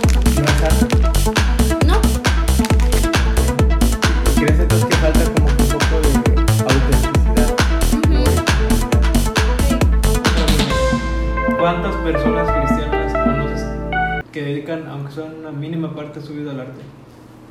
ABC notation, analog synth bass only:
X:1
M:4/4
L:1/8
Q:1/4=135
K:Am
V:1 name="Analog synth bass" clef=bass
z C,, z C,, z G,,, z C,, | z C,, z C,, z G,,, z C,, | z A,,, z A,,, z A,, z A,,, | z A,,, z A,,, z A,, z A,,, |
z E,,, z E,,, z E,, z E,,, | z G,,, z G,,, z G,,, z G,,, | A,,,8 | A,,,8 |]